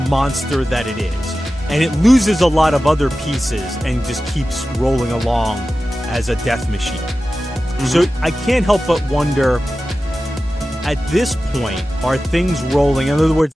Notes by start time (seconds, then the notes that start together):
Already playing: B2 E3 G#3 E4
0.06 E2 G#3 B3 E4 B4 E5, kick, closed hi-hat, ride, shaker
0.18 closed hi-hat, shaker
0.29 open hi-hat, shaker
0.41 E2 G#3 B3 E4 B4 F#5, closed hi-hat, shaker
0.53 kick, clap, closed hi-hat, ride, shaker
0.64 E2 G#3 B3 E4 B4 E5, closed hi-hat, shaker
0.76 open hi-hat, shaker
0.88 closed hi-hat, shaker
1.00 E2 G#3 B3 E4 B4 E5, kick, snare, closed hi-hat, ride, shaker
1.11 snare, closed hi-hat, shaker
1.23 E2 G#3 B3 E4 B4 E5, open hi-hat, shaker
1.35 snare, closed hi-hat, shaker
1.46 kick, snare, clap, closed hi-hat, ride, shaker
1.58 E2 G#3 B3 E4 B4 F#5, closed hi-hat, shaker
1.70 snare, open hi-hat, shaker
1.82 snare, closed hi-hat, shaker
1.92 C#2 C#3 G#3 B3 C#4 E4 G#4 B4 C#5 E5, kick, closed hi-hat, ride, shaker
2.05 closed hi-hat, shaker
2.17 open hi-hat, shaker
2.29 C#2 B3 E4 G#4 C#5 F#5, closed hi-hat, shaker
2.40 kick, clap, closed hi-hat, ride, shaker
2.52 C#2 B3 E4 G#4 C#5 E5, closed hi-hat, shaker
2.64 open hi-hat, shaker
2.75 closed hi-hat, shaker
2.87 C#2 B3 E4 G#4 C#5 E5, kick, closed hi-hat, ride, shaker
2.99 shaker
3.10 C#2 C#3 G#3 B3 C#4 E4 G#4 C#5 E5, open hi-hat, shaker
3.21 C#3 G#3 C#4 E4 C#5, closed hi-hat, shaker
3.34 kick, clap, closed hi-hat, ride, shaker
3.46 C#2 B3 E4 G#4 C#5 F#5, shaker
3.57 open hi-hat, shaker
3.69 closed hi-hat, shaker
3.80 C#2 C#3 G#3 B3 C#4 E4 G#4 B4 E5, kick, closed hi-hat, ride, shaker
3.93 closed hi-hat, shaker
4.04 open hi-hat, shaker
4.16 C#2 B3 E4 G#4 C#5 F#5, closed hi-hat, shaker
4.28 kick, clap, closed hi-hat, ride, shaker
4.39 C#2 B3 E4 G#4 C#5 E5, closed hi-hat, shaker
4.51 open hi-hat, shaker
4.63 closed hi-hat, shaker
4.75 C#2 B3 E4 C#5 E5, kick, closed hi-hat, ride, shaker
4.87 shaker
4.97 C#2 C#3 G#3 B3 C#4 E4 G#4 C#5 E5, open hi-hat, shaker
5.09 C#3 G#3 C#4 E4 C#5, closed hi-hat, shaker
5.21 kick, clap, closed hi-hat, ride, shaker
5.33 C#2 B3 E4 G#4 C#5 F#5, shaker
5.45 open hi-hat, shaker
5.57 closed hi-hat, shaker
5.67 B1 B2 D#3 F#3 B3 D#4 F#4 B4 D#5 F#5, kick, closed hi-hat, ride, shaker
5.80 closed hi-hat, shaker
5.92 open hi-hat, shaker
6.04 B1 B3 D#4 F#4 D#5 G#5, closed hi-hat, shaker
6.15 kick, clap, closed hi-hat, ride, shaker
6.27 B1 B3 D#4 F#4 D#5 F#5, closed hi-hat, shaker
6.39 open hi-hat, shaker
6.50 closed hi-hat, shaker
6.62 B1 B3 D#4 F#4 D#5 F#5, kick, closed hi-hat, ride, shaker
6.74 shaker
6.85 B1 B2 F#3 B3 D#4 F#4 C#5 D#5 F#5, open hi-hat, shaker
6.96 B2 F#3 B3 D#4 C#5, closed hi-hat, shaker
7.09 kick, clap, closed hi-hat, ride, shaker
7.21 B1 B3 D#4 F#4 D#5 G#5, shaker
7.33 open hi-hat, shaker
7.44 closed hi-hat, shaker
7.55 B1 B2 F#3 B3 D#4 F#4 B4 D#5 F#5, kick, closed hi-hat, ride, shaker
7.68 closed hi-hat, shaker
7.79 open hi-hat, shaker
7.91 B1 B3 D#4 F#4 D#5 G#5, closed hi-hat, shaker
8.03 kick, clap, closed hi-hat, ride, shaker
8.15 B1 B3 D#4 F#4 D#5 F#5, closed hi-hat, shaker
8.26 open hi-hat, shaker
8.38 closed hi-hat, shaker
8.50 B1 D#4 F#4 F#5, kick, closed hi-hat, ride, shaker
8.62 shaker
8.72 B1 B2 F#3 B3 D#4 F#4 B4 D#5 F#5, open hi-hat, shaker
8.85 closed hi-hat, shaker
8.96 kick, clap, closed hi-hat, ride, shaker
9.08 B1 B3 D#4 F#4 D#5 G#5, closed hi-hat, shaker
9.20 open hi-hat, shaker
9.32 closed hi-hat, shaker
9.42 C#2 C#3 E3 A3 C#4 E4 C#5 E5, kick, closed hi-hat, ride, shaker
9.55 closed hi-hat, shaker
9.67 open hi-hat, shaker
9.79 C#2 A3 C#4 E4 C#5 F#5, closed hi-hat, shaker
9.90 kick, clap, closed hi-hat, ride, shaker
10.02 C#2 A3 C#4 E4 C#5 E5, closed hi-hat, shaker
10.14 open hi-hat, shaker
10.25 closed hi-hat, shaker
10.37 C#2 A3 C#4 E4 C#5 E5, kick, closed hi-hat, ride, shaker
10.49 shaker
10.60 C#2 C#3 A3 C#4 E4 C#5 E5, open hi-hat, shaker
10.71 C#3 A3 C#4 E4 E5, closed hi-hat, shaker
10.84 kick, clap, closed hi-hat, ride, shaker
10.96 C#2 A3 C#4 E4 C#5 F#5, shaker
11.07 open hi-hat, shaker
11.19 closed hi-hat, shaker
11.30 C#2 C#3 A3 C#4 E4 C#5 E5, kick, closed hi-hat, ride, shaker
11.43 closed hi-hat, shaker
11.54 open hi-hat, shaker
11.66 C#2 A3 C#4 E4 C#5 F#5, closed hi-hat, shaker
11.78 kick, clap, closed hi-hat, ride, shaker
11.89 C#2 A3 C#4 E4 C#5 E5, closed hi-hat, shaker
12.01 open hi-hat, shaker
12.13 closed hi-hat, shaker
12.25 C#2 A3 C#4 E4 C#5 E5, kick, closed hi-hat, ride, shaker
12.37 shaker
12.48 C#2 C#3 A3 C#4 E4 C#5 E5, open hi-hat, shaker
12.59 C#3 A3 C#4 E4 E5, closed hi-hat, shaker
12.71 kick, clap, closed hi-hat, ride, shaker
12.83 C#2 A3 C#4 E4 C#5 F#5, shaker
12.95 open hi-hat, shaker
13.07 closed hi-hat, shaker
13.17 E2 B2 G#3 B3 E4 B4 E5, kick, closed hi-hat, ride, shaker
13.30 closed hi-hat, shaker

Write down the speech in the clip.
monster that it is and it loses a lot of other pieces and just keeps rolling along as a death machine. Mm-hmm. So I can't help but wonder at this point are things rolling? In other words